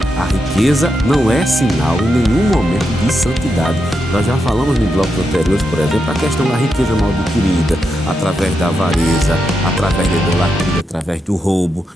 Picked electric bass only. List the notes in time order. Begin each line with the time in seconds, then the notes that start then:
0.02 C2
0.30 C2
0.57 G1
0.84 C2
1.14 C2
1.40 C2
1.68 C2
1.97 E2
2.25 F1
2.53 F1
2.81 F1
3.08 F1
3.36 F1
3.64 F2
3.91 F1
4.19 F2
4.49 D#2
4.76 D#2
5.03 A#1
5.31 D#2
5.60 D#2
5.86 D#2
6.14 D#2
6.42 D#3
6.72 D#2
6.99 D#2
7.25 D#2
7.52 D#2
7.83 D#2
8.09 D#3
8.37 D#2
8.65 F#2
8.94 G1
9.21 G1
9.47 G1
9.76 G1
10.05 G1
10.31 G1
10.59 G1